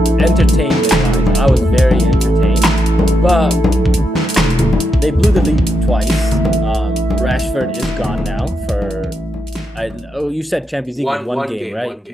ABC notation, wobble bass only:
X:1
M:4/4
L:1/16
Q:"Swing 16ths" 1/4=139
K:Cmix
V:1 name="Wobble bass" clef=bass
B,,,4 A,,, z3 E,,,6 E,, C,, | A,,,12- A,,,2 B,,,2- | B,,,4 A,,, z3 E,,,4 z3 D,, | A,,,12- A,,,2 B,,,2- |
B,,,4 A,,, z3 E,,,6 E,, C,, | A,,,12- A,,,2 B,,,2- | B,,,4 A,,, z3 G,,,3 z4 z |]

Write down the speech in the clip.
entertainment wise, I was very entertained, but they blew the lead twice. Um, Rashford is gone now for. I oh, you said Champions League One- one, one game, game, right? one game.